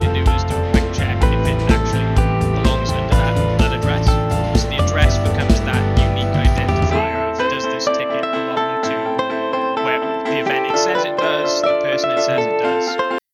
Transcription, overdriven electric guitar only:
0.01 0.63 F3 medium
0.01 0.65 A3 medium
0.01 0.64 C4 medium
0.01 0.62 F4 medium
0.63 0.73 A3 soft
0.63 0.74 C4 medium
0.63 0.74 F4 medium
0.74 0.96 F3 medium
0.74 0.97 A3 medium
0.74 0.98 C4 medium
0.74 0.98 F4 medium
0.98 1.21 F3 medium
0.98 1.22 A3 medium
0.98 1.21 C4 medium
0.98 1.22 F4 medium
1.21 1.58 A2 medium
1.21 1.59 E3 medium
1.21 1.59 G3 medium
1.21 1.58 C4 medium
1.21 1.57 E4 medium
1.58 1.92 G3 soft
1.58 1.93 C4 soft
1.58 1.93 E4 medium
1.92 2.53 E3 medium
1.92 2.54 G3 medium
1.92 2.53 C4 medium
1.92 2.52 E4 medium
2.53 2.63 G3 soft
2.53 2.64 C4 soft
2.53 2.64 E4 medium
2.63 2.86 E3 medium
2.63 2.87 G3 medium
2.63 2.88 C4 medium
2.63 2.88 E4 medium
2.87 3.11 E3 medium
2.87 3.12 G3 medium
2.87 3.12 C4 medium
2.87 3.12 E4 medium
3.11 3.49 A2 medium
3.11 3.49 D3 medium
3.11 3.49 A3 medium
3.11 3.48 D4 medium
3.11 3.47 F4 medium
3.48 3.82 A3 soft
3.48 3.83 D4 medium
3.48 3.83 F4 medium
3.82 4.53 D3 medium
3.82 4.44 A3 medium
3.82 4.44 D4 medium
3.82 4.42 F4 medium
4.43 4.53 A3 soft
4.43 4.54 D4 medium
4.43 4.54 F4 medium
4.54 4.76 D3 medium
4.54 4.77 A3 medium
4.54 4.78 D4 medium
4.54 4.78 F4 medium
4.77 5.00 D3 medium
4.77 5.02 A3 medium
4.77 5.02 D4 medium
4.77 5.02 F4 medium
5.01 5.39 G2 medium
5.01 5.39 D3 medium
5.01 5.39 E3 medium
5.01 5.39 G3 medium
5.01 5.38 B3 medium
5.01 5.37 E4 medium
5.39 5.71 E3 soft
5.39 5.72 G3 medium
5.39 5.73 B3 medium
5.39 5.73 E4 medium
5.72 6.35 E3 medium
5.72 6.34 G3 medium
5.72 6.33 B3 medium
5.72 6.33 E4 medium
6.33 6.42 E3 soft
6.33 6.43 G3 medium
6.33 6.44 B3 medium
6.33 6.44 E4 medium
6.44 6.66 E3 medium
6.44 6.67 G3 medium
6.44 6.68 B3 medium
6.44 6.68 E4 medium
6.67 6.92 E3 medium
6.67 6.92 G3 medium
6.67 6.93 B3 medium
6.67 6.93 E4 medium

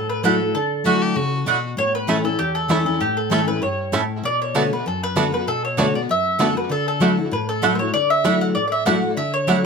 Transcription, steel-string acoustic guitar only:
0.00 0.52 A2 medium
0.23 0.39 F#3 medium
0.23 0.40 A3 medium
0.23 0.40 E4 loud
0.23 0.38 F#4 loud
0.40 0.55 E4 soft
0.40 0.54 F#4 medium
0.55 1.13 D3 medium
0.84 1.14 F#3 medium
0.84 1.15 A3 medium
0.84 1.15 E4 medium
0.84 1.15 F#4 medium
1.16 1.45 C#3 medium
1.46 1.76 B2 medium
1.77 2.36 A2 medium
2.07 2.23 E3 medium
2.07 2.24 A3 loud
2.07 2.24 C#4 medium
2.07 2.22 E4 medium
2.24 2.39 C#4 soft
2.24 2.38 E4 medium
2.39 2.98 E2 medium
2.68 2.85 E3 medium
2.68 2.85 A3 medium
2.68 2.85 C#4 medium
2.68 2.84 E4 loud
2.85 3.01 C#4 soft
2.85 3.00 E4 medium
3.00 3.59 A2 medium
3.30 3.46 E3 medium
3.30 3.47 A3 medium
3.30 3.47 C#4 medium
3.30 3.46 E4 loud
3.47 3.62 C#4 soft
3.47 3.61 E4 medium
3.62 3.91 G2 medium
3.92 4.22 A2 medium
4.24 4.82 B2 medium
4.54 4.70 D3 loud
4.54 4.70 A3 loud
4.54 4.71 B3 medium
4.54 4.70 F#4 loud
4.71 4.86 B3 soft
4.71 4.85 F#4 medium
4.86 5.44 F#2 medium
5.16 5.31 D3 medium
5.16 5.32 A3 medium
5.16 5.32 B3 loud
5.16 5.31 F#4 loud
5.32 5.47 B3 soft
5.32 5.46 F#4 soft
5.47 6.06 B2 medium
5.77 5.93 D3 medium
5.77 5.94 A3 medium
5.77 5.94 B3 loud
5.77 5.93 F#4 loud
5.94 6.09 B3 soft
5.94 6.08 F#4 medium
6.09 6.68 F#2 medium
6.39 6.55 D3 medium
6.39 6.55 A3 loud
6.39 6.55 B3 loud
6.39 6.54 F#4 loud
6.55 6.70 B3 soft
6.55 6.69 F#4 medium
6.69 7.29 D3 medium
7.00 7.16 F#3 medium
7.00 7.17 A3 medium
7.00 7.17 E4 medium
7.00 7.16 F#4 loud
7.17 7.32 E4 soft
7.17 7.31 F#4 medium
7.31 7.90 A2 medium
7.62 7.78 F#3 medium
7.62 7.78 A3 medium
7.62 7.79 E4 medium
7.62 7.78 F#4 loud
7.79 7.94 E4 soft
7.79 7.93 F#4 medium
7.94 8.53 D3 medium
8.24 8.54 F#3 medium
8.24 8.54 A3 medium
8.24 8.54 E4 medium
8.24 8.55 F#4 loud
8.55 9.14 A2 medium
8.85 9.02 F#3 loud
8.85 9.02 A3 loud
8.85 9.02 E4 loud
8.85 9.01 F#4 loud
9.02 9.17 E4 soft
9.02 9.16 F#4 medium
9.17 9.66 D3 medium
9.47 9.63 F#3 medium
9.47 9.64 A3 medium
9.47 9.64 E4 medium
9.47 9.62 F#4 loud

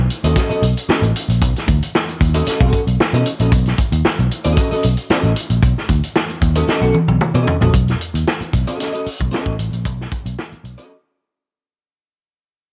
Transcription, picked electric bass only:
0.24 0.33 D#2 loud
0.50 muted picked electric bass stroke medium
0.62 0.73 B1 loud
0.89 muted picked electric bass stroke medium
1.02 1.11 A1 loud
1.28 1.41 A#1 loud
1.41 1.52 B1 loud
1.68 1.78 D2 loud
2.21 2.40 D#2 loud
2.47 muted picked electric bass stroke soft
2.61 2.70 B1 medium
2.87 2.96 B1 medium
3.13 3.23 B2 loud
3.40 3.49 A#1 medium
3.52 3.72 B1 loud
3.92 4.01 D#2 medium
4.06 muted picked electric bass stroke soft
4.19 4.28 B1 medium
4.45 4.54 D#2 loud
4.72 muted picked electric bass stroke medium
4.85 4.95 B1 medium
5.10 muted picked electric bass stroke medium
5.23 5.33 A1 loud
5.50 5.59 A#1 loud
5.62 5.73 B1 loud
5.89 5.99 D2 medium
6.42 6.62 D#2 loud
6.68 muted picked electric bass stroke soft
6.82 6.91 B1 medium
7.08 7.18 B1 medium
7.34 7.44 B2 loud
7.61 7.71 A#1 loud
7.74 7.94 B1 loud
8.14 8.23 D#2 medium
8.41 muted picked electric bass stroke soft
8.54 8.64 B1 medium
9.07 muted picked electric bass stroke soft
9.20 9.30 B1 medium
9.46 9.56 A1 medium
9.59 9.69 A1 loud
9.72 9.86 A#1 medium
9.86 10.05 B1 loud
10.26 10.35 B1 medium
10.52 muted picked electric bass stroke soft
10.64 10.75 B1 medium

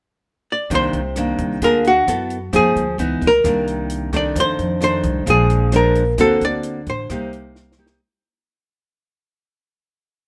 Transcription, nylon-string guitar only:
0.70 1.59 C3 medium
0.70 1.00 D#3 medium
0.70 1.00 A#3 medium
0.70 1.00 D4 medium
1.17 1.60 D#3 medium
1.17 1.60 A#3 medium
1.17 1.61 D4 medium
1.62 2.05 D3 medium
1.62 1.91 A#3 medium
1.62 1.91 F4 medium
1.62 1.92 G#4 medium
2.07 2.37 B3 medium
2.07 2.37 E4 medium
2.07 2.38 A4 medium
2.53 2.96 F3 medium
2.53 2.84 A#3 medium
2.53 2.84 D#4 medium
2.53 2.84 G#4 medium
2.99 3.28 E3 medium
2.99 3.29 B3 medium
2.99 3.29 D#4 medium
3.44 4.33 C3 soft
3.44 4.09 D#3 medium
3.44 4.09 A#3 medium
3.44 4.10 D4 medium
4.13 4.78 D#3 medium
4.13 4.78 A3 medium
4.13 4.78 D4 medium
4.35 5.25 F2 medium
4.81 5.25 D#3 medium
4.81 5.25 A3 medium
4.81 5.26 D4 medium
5.26 6.16 A#2 medium
5.26 5.69 F3 soft
5.26 5.69 G#3 medium
5.26 5.69 D4 soft
5.73 6.02 F3 medium
5.73 6.02 G#3 medium
5.73 6.02 D4 medium
6.19 7.08 D3 medium
6.19 6.80 A#3 soft
6.19 6.80 C4 soft
6.19 6.80 F#4 medium
7.10 7.99 C3 medium
7.10 7.75 A#3 medium
7.10 7.75 D#4 medium
7.10 7.75 G4 medium
7.78 7.99 A#3 medium
7.78 7.99 D#4 medium
7.78 8.00 G4 medium

